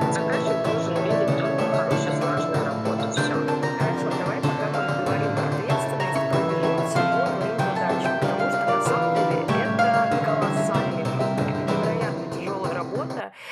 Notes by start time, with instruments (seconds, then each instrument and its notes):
Already playing: nylon-string guitar A3 C#4 E4, cavaquinho A4 C#5 E5, mandolin A5
0.01 nylon-string guitar E3, pandeiro
0.17 cavaquinho A4 C#5 E5, pandeiro
0.32 nylon-string guitar A3 C#4 E4, cavaquinho E4 A4 C#5 E5, mandolin E5, pandeiro
0.46 cavaquinho A4 C#5 E5, pandeiro
0.64 nylon-string guitar A2 E3 A3 C#4 E4, cavaquinho E4 A4 C#5 E5, pandeiro
0.81 muted cavaquinho stroke, pandeiro
0.95 cavaquinho E4 A4 C#5 E5, clarinet C#5, pandeiro
1.08 nylon-string guitar A3 C#4 E4, cavaquinho C#5 E5, clarinet D5 E5, pandeiro
1.12 cavaquinho A4
1.28 nylon-string guitar C#3 E3, clarinet C#5, pandeiro
1.44 cavaquinho A4 C#5 E5, pandeiro
1.58 nylon-string guitar A3 C#4 E4, cavaquinho E4 A4 C#5 E5, pandeiro
1.72 cavaquinho A4 C#5 E5, pandeiro
1.90 nylon-string guitar D3 F3 A3 E4, cavaquinho E4 A4 D5 F5, pandeiro
2.06 cavaquinho A4 D5 F5, pandeiro
2.21 mandolin E5, muted cavaquinho stroke, pandeiro
2.36 nylon-string guitar F3 A3 E4, cavaquinho A4 D5, pandeiro
2.54 nylon-string guitar A2, pandeiro
2.69 cavaquinho A4 D5 F5, pandeiro
2.83 nylon-string guitar F3 A3 E4, cavaquinho E4 A4 D5 F5, pandeiro
2.98 cavaquinho A4 D5 F5, pandeiro
3.17 nylon-string guitar D3 C4 F4 A#4, cavaquinho D4 A#4 C5 D5, mandolin G5, pandeiro
3.33 nylon-string guitar C4 F4 A#4, muted cavaquinho stroke, pandeiro
3.46 cavaquinho D4 A#4 C5 D5, mandolin A5, pandeiro
3.62 cavaquinho A#4 C5 D5, mandolin A#5, pandeiro
3.80 nylon-string guitar D3 F3 C4 F4 A#4, pandeiro
3.97 cavaquinho A#4 C5 D5, pandeiro
4.10 cavaquinho D4 A#4 C5 D5, pandeiro
4.25 nylon-string guitar C4 F4 A4, cavaquinho A#4 C5 D5, pandeiro
4.42 nylon-string guitar D3, cavaquinho F4 A4 C5 D5, pandeiro
4.58 cavaquinho A4 C5 D5, pandeiro
4.73 nylon-string guitar C4 F4 A4, mandolin F5, muted cavaquinho stroke, pandeiro
4.88 cavaquinho A4 C5 D5, pandeiro
5.06 nylon-string guitar A2 D3, pandeiro
5.22 cavaquinho A4 C5 D5, pandeiro
5.36 nylon-string guitar C4 F4 A4, cavaquinho F4 A4 C5 D5, pandeiro
5.51 cavaquinho A4 C5 D5, pandeiro
5.68 nylon-string guitar C#3 C#4 E4 A4, cavaquinho E4 A4 C#5 E5, mandolin A5, pandeiro
5.85 muted cavaquinho stroke, pandeiro
5.99 cavaquinho E4 A4 C#5 E5, mandolin A#5, pandeiro
6.14 nylon-string guitar C#4 E4 A4, cavaquinho A4 C#5 E5, mandolin C#6, pandeiro
6.33 nylon-string guitar C#3 E3, mandolin E5, pandeiro
6.49 cavaquinho A4 C#5 E5, pandeiro
6.63 nylon-string guitar C#4 E4 A4, cavaquinho E4 A4 C#5 E5, pandeiro
6.78 cavaquinho A4 C#5 E5, pandeiro
6.95 nylon-string guitar F3 C4 E4 A4, cavaquinho F4 A4 C5 E5, mandolin F5, pandeiro
7.12 cavaquinho A4 C5 E5, pandeiro
7.26 nylon-string guitar C4 A4, muted cavaquinho stroke, pandeiro
7.41 cavaquinho A4 C5 E5, pandeiro
7.58 nylon-string guitar C3 F#3, mandolin G5, pandeiro
7.75 cavaquinho A4 C5 E5, mandolin A5, pandeiro
7.89 nylon-string guitar C4 E4 A4, cavaquinho F4 A4 C5 E5, pandeiro
8.04 cavaquinho A4 C5 E5, mandolin G5, pandeiro
8.21 nylon-string guitar G3 D4 F4 A#4, cavaquinho G4 A#4 D5 F5, pandeiro
8.38 mandolin F5, muted cavaquinho stroke, pandeiro
8.52 cavaquinho G4 A#4 D5 F5, pandeiro
8.67 nylon-string guitar D4 F4 A#4, cavaquinho A#4 D5 F5, mandolin D5, pandeiro
8.85 nylon-string guitar D3 E3, mandolin F5, pandeiro
9.01 cavaquinho A#4 D5 F5, pandeiro
9.15 nylon-string guitar D4 F4 A#4, cavaquinho G4 A#4 D5 F5, pandeiro
9.31 cavaquinho A#4 D5 F5, pandeiro
9.48 nylon-string guitar A2 G3 A3 C#4 E4, cavaquinho G4 A4 C#5 E5, mandolin G5, pandeiro
9.64 nylon-string guitar G3 C#4 E4, cavaquinho A4 C#5 E5, pandeiro
9.79 mandolin F5, muted cavaquinho stroke, pandeiro
9.94 cavaquinho A4 C#5, pandeiro
10.11 nylon-string guitar D3 E3, pandeiro
10.27 cavaquinho A4 C#5 E5, pandeiro
10.41 nylon-string guitar G3 C#4 E4, cavaquinho G4 A4 C#5 E5, mandolin E5, pandeiro
10.56 cavaquinho A4 C#5 E5, pandeiro
10.74 nylon-string guitar C3 G3 A#3 E4, cavaquinho E4 A#4 C5 E5, pandeiro
10.90 muted cavaquinho stroke, pandeiro
11.05 nylon-string guitar C3, cavaquinho E4 A#4 C5 E5, pandeiro
11.19 nylon-string guitar G3 A#3 E4, cavaquinho A#4 C5 E5, pandeiro
11.37 nylon-string guitar G2 D3, pandeiro
11.53 cavaquinho A#4 C5 E5, pandeiro
11.67 nylon-string guitar E3 G3 A#3 E4, cavaquinho E4 A#4 C5 E5, pandeiro
11.83 cavaquinho A#4 C5 E5, pandeiro
12.00 nylon-string guitar F3 C4 E4 A4, pandeiro
12.18 pandeiro
12.31 nylon-string guitar C4 E4 A4, pandeiro
12.47 pandeiro
12.64 nylon-string guitar C3, pandeiro
12.81 pandeiro
12.94 nylon-string guitar C4 E4 A4, pandeiro
13.10 pandeiro